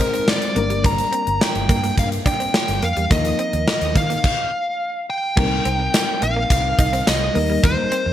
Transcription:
Already playing: A#4
0.00 G#3 C4 D#4 C5
0.14 C4, closed hi-hat
0.28 D5, muted clean electric guitar stroke, snare
0.42 closed hi-hat
0.55 G1 G3 A#3 D4 A#4, closed hi-hat
0.70 G3, closed hi-hat
0.84 A#3 A#5, kick, closed hi-hat
0.98 closed hi-hat
1.12 C4, closed hi-hat
1.27 G1, muted clean electric guitar stroke, closed hi-hat
1.41 G5, muted clean electric guitar stroke, snare
1.55 G1, closed hi-hat
1.69 G2 A#3, kick, closed hi-hat
1.83 A#3, closed hi-hat
1.97 G2 F5, muted clean electric guitar stroke, kick, closed hi-hat
2.12 closed hi-hat
2.26 D4 G5, kick, closed hi-hat
2.40 C4, closed hi-hat
2.54 muted clean electric guitar stroke, snare
2.68 G1, closed hi-hat
2.82 F2 A#3 F5, closed hi-hat
2.97 E2 G3, closed hi-hat
3.10 D#2 F3 A#3 D#4 A#4 D#5, kick, closed hi-hat
3.25 closed hi-hat
3.39 C4, closed hi-hat
3.53 D#2, muted clean electric guitar stroke, closed hi-hat
3.68 D#5, muted clean electric guitar stroke, snare
3.82 D#2, closed hi-hat
3.95 D#3 A#3 F5, kick, closed hi-hat
4.10 A#3, closed hi-hat
4.24 kick, crash
5.10 G5
5.36 C2 G3 A#3 C4 D#4 A#4, kick, crash
5.65 C2 C4, closed hi-hat
5.80 muted clean electric guitar stroke
5.94 muted clean electric guitar stroke, snare, closed hi-hat, tambourine
6.22 A#1 A#3 F5, closed hi-hat
6.36 A#3
6.50 C2, muted clean electric guitar stroke, kick, closed hi-hat
6.79 C2 D#4, kick, closed hi-hat
6.93 C4, closed hi-hat
7.07 C2 D#5, muted clean electric guitar stroke, snare, closed hi-hat, tambourine
7.34 D#2 G3 A#3 D#4 A#4, open hi-hat
7.50 G3
7.64 D#2 A#3 C5, kick, closed hi-hat
7.92 C4, closed hi-hat
8.06 F2, muted clean electric guitar stroke

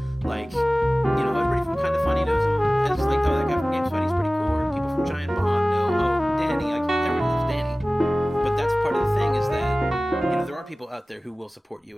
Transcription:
Already playing: C2
0.21 D#2 D#3 G#3 C4 F#4
0.53 C#2 A#4
0.82 C2
1.04 D3 G#3 B3 F4 G4
1.13 D2
1.34 F4
1.44 B1
1.54 G#1
1.64 F1 E4
1.73 D#2 C#5
2.03 C#2 D#3 A#3 C#4 F#4
2.26 A#4
2.34 G#1
2.59 G#4
2.65 C2
2.89 F#4
2.95 C#2 D#3 C4 C#4 F4
3.00 G#4
3.25 D#2 D#3 C4 C#4 F4
3.49 F4
3.55 F2
3.61 C4
3.85 F#2
3.91 D#4
4.10 F4
4.17 G#2
4.22 D#4
4.47 D#2
4.58 B1
4.66 G#1
4.71 C#4
4.77 C#2
4.98 F3 B3 C#4 G#4
5.07 F2
5.28 F#3 A#3 F4 A#4
5.37 F#2
5.42 G#4
5.87 F#3 A#3 F4 G#4
5.99 C#2
6.20 D#4
6.29 C#2
6.48 E3 B3 C#4 D4 A#4
6.60 E2 D4
6.89 F#4
7.08 E3 B3 D4 G#4
7.19 B1 E4
7.51 D4
7.80 F1 G#4
8.00 F3 C4 D#4 G#4
8.33 G#4
8.41 G#1
8.62 A#4
8.90 F#3 C4 F4 G#4 A#4, muted upright bass stroke
9.00 G#1
9.20 A#3
9.31 C4
9.40 C2
9.50 D#2 D#4
9.60 C2 F4
9.81 F#3 C4 F4 A#4
9.90 D2 F#4
10.12 F3 C#4 D#4 C5
10.21 C#2 F3 C#4 D#4 F4 C5

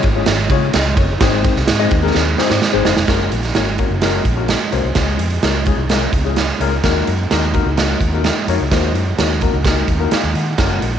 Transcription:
0.03 G#1, kick, ride
0.15 G#3 C#4 F4 G#4 C#5
0.26 G#1, snare, ride
0.50 C#3 G#3 C#4 F4 G#4 C#5, kick, ride
0.73 C#2 D#5, snare, ride
0.97 F#1 C#5, kick, ride
1.21 G#1 G#3 C4 D#4 G#4 C5, kick, snare, ride
1.44 kick, ride
1.56 C2, snare
1.68 G#2, snare, ride
1.79 G#3 C4 D#4 G#4 D#5
1.91 D#2, kick, ride
2.02 G#3 C4 D#4 G#4 A#4
2.15 D#2, snare
2.38 G#3 C4 D#4 G#4 C5, snare
2.50 G#2, snare
2.62 snare
2.73 G#1 G#3 C4 D#4 G#4 C5
2.85 F#1, snare
2.97 F1, snare
3.08 F#1 A#3 C#4 F#4 A#4, kick, snare, closed hi-hat
3.32 A#1, closed hi-hat
3.43 snare, closed hi-hat
3.55 G#1 A#3 C#4 F#4 C#5, snare, closed hi-hat
3.78 A#3 C#4 F#4 C#5, kick, closed hi-hat
3.90 F#1
4.02 A#3 C#4 F#4 A#4, snare, closed hi-hat
4.25 A#1, kick, closed hi-hat
4.37 A#3 C#4 F#4 A#4
4.48 snare, closed hi-hat
4.72 C2 A#3 C#4 F#4 C5, closed hi-hat
4.84 C2
4.95 C#2 G#3 C#4 F4 G#4, kick, snare, closed hi-hat
5.19 F2, closed hi-hat
5.30 closed hi-hat
5.43 C#2 G#3 C#4 F4 A#4, snare, closed hi-hat
5.66 G#3 C#4 F4 G#4, kick, closed hi-hat
5.78 C2
5.90 G#3 C#4 F4 A#4, snare, closed hi-hat
6.13 C#2, kick, closed hi-hat
6.25 G#3 C#4 F4 G#4
6.36 snare, closed hi-hat
6.60 C#2 G#3 C#4 F4 A#4, closed hi-hat
6.83 D#2 A#3 D#4 F#4 A#4, kick, snare, closed hi-hat
7.07 F#2, closed hi-hat
7.31 D#2 A#3 D#4 F#4 A#4, snare, closed hi-hat
7.54 A#3 D#4 F#4 A#4, kick, closed hi-hat
7.66 C#2
7.77 A#3 D#4 F#4 A#4, snare, closed hi-hat
8.01 D#2, kick, closed hi-hat
8.13 A#3 D#4 F#4 A#4
8.24 snare, closed hi-hat
8.48 F2 A#3 D#4 F#4 C#5, closed hi-hat
8.60 C#2
8.71 D#2 A#3 D#4 F#4 C5, kick, snare, closed hi-hat
8.95 F#2, closed hi-hat
9.18 D#2 A#3 D#4 F#4 C#5, snare, closed hi-hat
9.41 A#3 D#4 F#4 A#4, kick, closed hi-hat
9.54 C#2
9.65 A#3 D#4 F#4 A#4, kick, snare, closed hi-hat
9.88 D#2, kick, closed hi-hat
10.00 A#3 D#4 F#4 A#4
10.11 F5, muted fingered electric bass stroke, snare, closed hi-hat
10.23 D#2
10.35 D#3 F#5, closed hi-hat
10.58 F#1 A#3 C#4 F#4 A#4, kick, snare, closed hi-hat
10.82 A#1, closed hi-hat

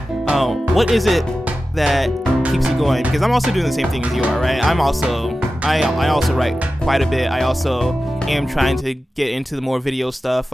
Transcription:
Already playing: A1
0.09 A3 C4 E4
0.28 E3 A3 C4 E4, cajon slap, clap
0.48 A3 C4 E4
0.68 E1 B2 E3 G3 B3 F#4, cajon bass
0.88 E1, cajon slap, clap
1.07 E3 G3 B3 F#4, cajon slap, clap
1.27 G3 B3 F#4, cajon bass
1.47 E1, muted nylon-string guitar stroke, cajon bass, clap
1.67 cajon slap
1.87 cajon slap, clap
2.05 G3 B3 F#4
2.25 C2 C3 E3 G3 C4 E4, cajon bass
2.46 C2, cajon slap, clap
2.65 E3 G3 C4 E4, cajon slap, clap
2.84 G3 C4 E4, cajon bass
3.04 C2, muted nylon-string guitar stroke, cajon bass, clap
3.44 cajon slap, clap
3.64 G3 C4 E4
3.84 D2, muted nylon-string guitar stroke, cajon bass
4.04 D2, clap
4.09 D3 A3 D4 F#4
4.14 D3 A3 D4 F#4
4.18 D3 A3 D4 F#4
4.23 D3 A3 D4 F#4, cajon slap, clap
4.43 cajon bass
4.63 D2 D3 A3 D4 F#4, cajon bass, clap
5.02 muted nylon-string guitar stroke, cajon slap, clap
5.23 A3 D4 F#4
5.43 E2, muted nylon-string guitar stroke, cajon bass
5.62 E2, clap
5.73 E3 G3 B3 E4
5.78 E3 G3 B3 E4
5.82 B2 E3 G3 B3 E4, cajon slap, clap
6.02 cajon bass
6.22 E2 B2 E3 G3 B3 E4, cajon bass, clap
6.42 cajon slap
6.61 D2, muted nylon-string guitar stroke, cajon bass, clap
6.81 E2 G3 B3 E4, cajon bass
7.01 E2 E4, cajon bass
7.40 E2 D4, cajon slap
7.60 E4, cajon bass, cajon slap
7.81 B1 E4, cajon bass
8.01 G3
8.07 D4
8.20 B2 E4, cajon slap
8.41 C3
8.60 D2 D3 F#4, cajon bass

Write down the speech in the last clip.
Uh, what is it that keeps you going? Because I'm also doing the same thing as you are, right? I'm also I I also write quite a bit. I also am trying to get into the more video stuff.